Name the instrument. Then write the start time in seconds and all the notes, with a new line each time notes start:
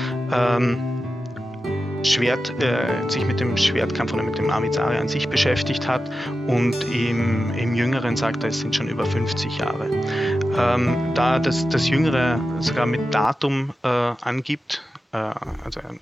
steel-string acoustic guitar
Already playing: C3 E4 G4
0.12 G4
0.44 E4
0.72 C3
1.04 B2
1.36 A2
1.64 G2 D3 B3 D4 G4
1.98 D4
2.25 B4
2.58 B2
2.87 A2 A4
3.18 G2 G4
3.49 F#2 D3 A3 D4
3.81 F#4
4.14 A4
4.40 D3 A4
4.73 D4
5.03 A3
5.34 G2 D4
5.65 E4
5.95 D4
6.25 D3 G4
6.56 B3
6.72 D4
6.87 B3
7.19 G2 D4
7.48 E4
7.80 D4
8.10 D3 G4
8.41 D4
8.72 B3
9.02 G2 A4
9.31 D3
9.62 G4
9.92 A2 G4
10.26 G2
10.55 F#2 D4
10.85 E2 E3 G3 B3 E4
11.15 E3
11.47 G3
11.77 B2
12.08 G3
12.37 E3
12.66 D3 A3 D4 A4
12.98 A3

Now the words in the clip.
ähm, Schwert, äh, sich mit dem Schwertkampf oder mit dem Amizari an sich beschäftigt hat und im, im Jüngeren sagt er, es sind schon über 50 Jahre. Ähm, da das, das Jüngere sogar mit Datum äh, angibt, äh, also